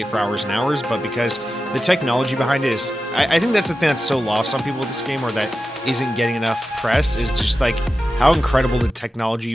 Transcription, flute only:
0.60 G#5
0.72 G#5
0.84 G#5
1.77 E5
1.89 E5
2.60 C5
3.65 G#5
4.59 G#5
5.06 G#5
5.53 G#5
6.00 G#5
6.23 G#5
6.46 G#5
6.70 G#5

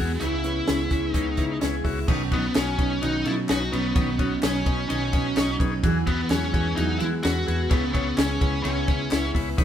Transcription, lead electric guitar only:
Already playing: B3
0.20 E4
1.09 D#4
2.33 B3
2.57 C#4
3.04 D#4
3.27 E4
3.50 F#4
3.72 B3
4.44 C#4
4.89 C#4
6.07 B3
6.30 C#4
6.76 D#4
6.99 E4
7.23 F#4
7.70 B3
7.93 B3
8.16 C#4
8.63 C#4

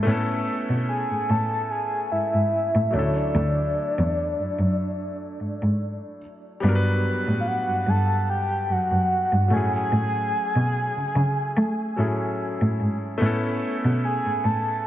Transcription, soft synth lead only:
0.89 G#5
1.29 A5
1.70 G#5
2.12 E5
2.93 C#5
3.16 D5
7.40 F5
7.47 F#5
7.89 A5
8.30 G5
8.72 F#5
9.53 G#5
9.76 G#5
14.04 G#5
14.45 A5

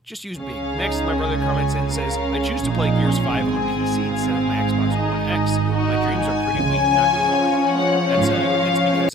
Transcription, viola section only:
0.38 C#4
0.79 D#4
1.17 C#4
1.92 C#4
2.68 D#4
3.05 C#4
3.42 C4
4.16 C4
4.93 D#4
5.74 D#4
6.58 F3 C#4

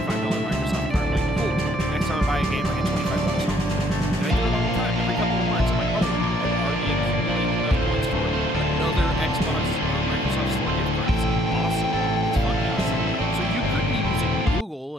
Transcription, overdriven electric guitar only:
0.07 E5
0.16 E5
0.23 E5
0.32 E5
0.39 E5
0.48 E5
0.55 E5
0.63 E5
0.70 E5
0.77 E5
0.86 E5
0.90 D5
0.98 D5
1.06 D5
1.13 D5
1.21 D5
1.29 D5
1.36 D5
1.44 D5
1.51 D5
1.59 D5
1.67 D5
1.74 D5
1.82 D5
1.90 D5
1.97 D5
2.04 D5
2.12 D5
2.20 D5
2.28 D5
2.35 D5
2.43 D5
2.50 D5
2.58 D5
2.65 D5
2.74 D5
2.81 D5
2.89 D5
2.96 D5
3.04 D5
3.12 D5
3.18 D5
3.27 D5
3.34 D5
4.30 F5
4.38 F5
4.46 F5
4.54 F5
4.61 F5
4.69 F5
4.77 F5
4.84 F5
4.92 F5
5.00 F5
5.09 F5
5.15 F5
5.23 F5
5.30 F5
5.41 F5
5.48 F5
5.55 F5
5.59 E5
5.67 E5
5.73 E5
5.81 E5
5.88 E5
5.96 E5
6.03 D5
6.12 D5
6.20 D5
6.28 D5
6.34 D5
6.45 D5
6.52 D5
6.59 D5
6.67 D5
6.75 D5
6.83 D5
6.90 D5
6.98 D5
7.06 D5
7.13 D5
7.21 D5
7.29 D5
7.36 D5
7.45 D5
7.51 D5
7.59 D5
7.68 C5 D5
7.79 C5
7.87 C5
7.94 C5
8.02 C5
8.10 C5
8.19 C5
8.26 C5
8.34 C5
8.40 C5
8.49 C5
8.55 A5
8.63 A5
8.71 A5
8.80 A5
8.87 A5
8.96 A5
9.02 A5
9.12 A5
9.20 A5
9.28 A5
11.08 G5
11.16 G5
11.24 G5
11.31 G5
11.39 G5
11.46 G5
11.54 G5
11.63 G5
11.71 G5
11.77 G5
11.84 G5
11.93 G5
12.01 G5
12.07 G5
12.16 G5
12.23 G5
12.31 G5
12.36 F5
12.44 F5
12.49 F5
12.58 F5
12.65 F5
12.72 F5
12.78 E5
12.85 E5
12.92 E5
13.00 E5
13.07 E5
13.15 E5 G5
13.27 G5
13.34 G5
13.42 G5
13.49 G5
13.57 G5
13.65 G5
13.73 G5
13.80 G5
13.87 G5
13.96 G5
14.03 G5
14.11 G5
14.18 G5
14.26 G5
14.34 G5
14.41 G5
14.46 F5
14.53 F5

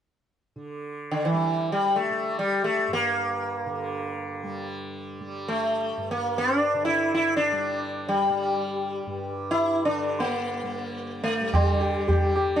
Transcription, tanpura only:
0.56 D3
1.33 G3
2.10 G3
2.88 G2
3.66 D3
4.43 G3
5.20 G3
5.98 G2
6.74 D3
7.52 G3
8.30 G3
9.07 G2
9.86 D3
10.63 G3
11.41 G3
11.53 D3
12.15 G3

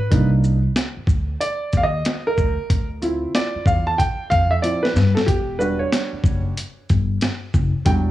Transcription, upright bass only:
0.12 C2
0.97 muted upright bass stroke
1.07 D2
1.73 D#2
2.38 D2
2.70 D2
3.55 muted upright bass stroke
3.66 E2
4.32 F2
4.96 G2
5.28 E1
6.13 muted upright bass stroke
6.24 F#1
6.90 G1
7.54 F#1
7.86 E1

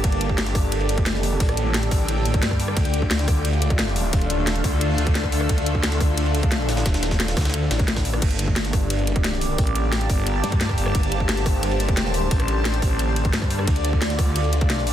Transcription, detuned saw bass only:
0.04 G1
0.99 F#1
1.26 F1
1.40 A1
1.91 A1
2.42 G2
2.77 D2
4.13 D#1
4.64 D2
4.98 D2
5.32 D2
5.49 D2
6.68 A#1
6.86 D#1
7.37 D2
7.71 A1
8.22 G1
10.44 G2
10.95 G1
12.14 D#1
13.33 G2
13.68 D2
14.87 A#1

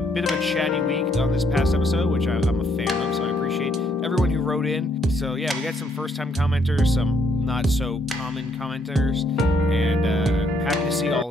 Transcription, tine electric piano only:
Already playing: F3 G3 D4 F4 D5
0.26 D#4 C5
0.69 D4 A#4
1.55 F3 G3 A#3 D4 G4
2.87 A#3 G4
4.18 D3 A3 C4
6.78 D3 A3 C4
8.97 D3 A3 C4
9.38 F3 G3 D4 A#4
10.69 F4 D5
11.06 D5
11.13 G4 D#5

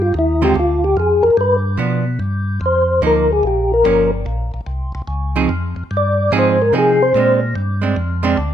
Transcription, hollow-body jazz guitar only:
0.42 D3 G#3 C4 F4
1.77 F3 B3 D4
3.02 F3 A#3 D#4
3.84 F3 A#3 C#4
5.36 F3 C4 D#4 G#4
6.32 F3 C4 D#4 G#4
6.73 F3 C4 D#4 G#4
7.15 G#3 C4 D4
7.82 G#3 C4 D4
8.23 G#3 C4 D4

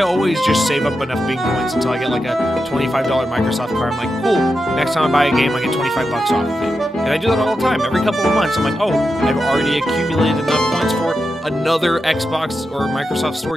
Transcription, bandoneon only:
0.00 B4 B5
0.18 B4 B5
0.34 C5 C6
0.65 B4 B5
0.98 A4 A5
1.15 G4 G5
1.35 F#4 F#5
1.72 E4 E5
1.94 G4 G5
2.10 F#4 F#5
2.27 E4 E5
3.09 E4 E5
3.41 A4 A5
3.62 A5
3.66 B4 B5
3.74 C5 C6
3.89 A4 A5
4.22 G4 G5
4.55 F4 F5
4.85 E4 E5
5.01 F4 F5
5.34 A#4 A#5
5.48 B4 B5
5.66 C#5 C#6
5.82 A#4 A#5
6.14 G#4 G#5
6.40 F5
6.47 E4 E5
6.79 D4 D5
6.97 E4 E5
7.29 G4 G5
7.46 B4 B5
7.62 C5 C6
7.79 D5 D6
7.94 E5 E6
8.12 D5 D6
8.44 A4 A5
8.92 E4 E5
9.22 G#4 G#5
9.40 B4 B5
9.81 C5 C6
9.86 B4 B5
10.11 B4 B5
10.20 A4 A5
10.83 E5
11.06 D5
11.43 C5
11.49 E5
11.81 D5
12.03 C5
12.39 B4
12.48 A4
12.80 G5
13.01 F#5
13.37 E5
13.44 G5

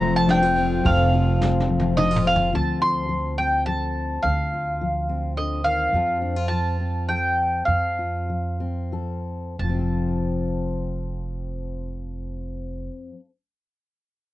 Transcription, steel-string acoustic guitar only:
Already playing: F2 C4 F4 C5
0.00 F3
0.28 D4
0.42 F4
0.59 C4
0.84 F2 A4
1.14 F4
1.42 C4
1.69 F3
1.97 D4
2.11 F4
2.26 C4
2.52 D3 F3 C4 F4 A4
2.82 F4
3.09 F3
3.39 C4
3.66 F3 A4
4.23 D3
4.54 F4
4.81 F3
5.09 C4
5.37 D3
5.65 D#3
5.93 F2 F3 C4 F4 A4
6.22 D4
6.37 F4
6.51 F3
6.80 C4
7.09 F3 A4
7.67 F2
7.99 F4
8.29 F3
8.60 C4
8.92 F3 A4
9.59 F2
9.64 F3
9.69 C4
9.74 F4
9.79 A4

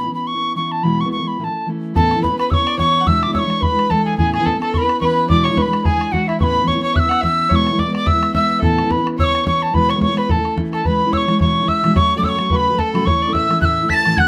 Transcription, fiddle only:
1.95 A4
2.23 B4
2.39 B4
2.51 C#5
2.67 D5
2.78 C#5
3.01 F#5
3.07 E5
3.34 C#5
3.62 B4
3.91 A4
4.06 G#4
4.18 G#4
4.33 G#4
4.46 A4
4.62 A4
4.73 B4
5.01 B4
5.30 D5
5.45 C#5
5.57 B4
5.85 G#4
6.12 F#4
6.28 E4
6.40 B4
6.67 C#5
6.83 C#5
6.95 E5
7.09 F#5
7.21 E5
7.50 C#5
7.79 D5
7.94 D5
8.06 E5
8.34 E5
8.61 A4
8.90 B4
9.18 C#5
9.45 C#5
9.75 B4
9.89 C#5
10.02 C#5
10.18 B4
10.30 A4
10.72 A4
10.85 B4
11.12 C#5
11.40 C#5
11.68 E5
11.96 C#5
12.18 D5
12.24 C#5
12.51 B4
12.80 A4
13.07 C#5
13.22 D5
13.34 E5
13.62 E5
13.90 A5
14.18 F#5

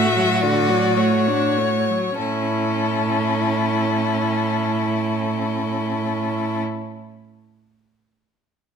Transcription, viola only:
Already playing: A3
0.17 F#3
0.43 D3
0.69 F#3
0.97 A3
1.27 D4
1.58 A3
1.89 F#3
2.18 C#4

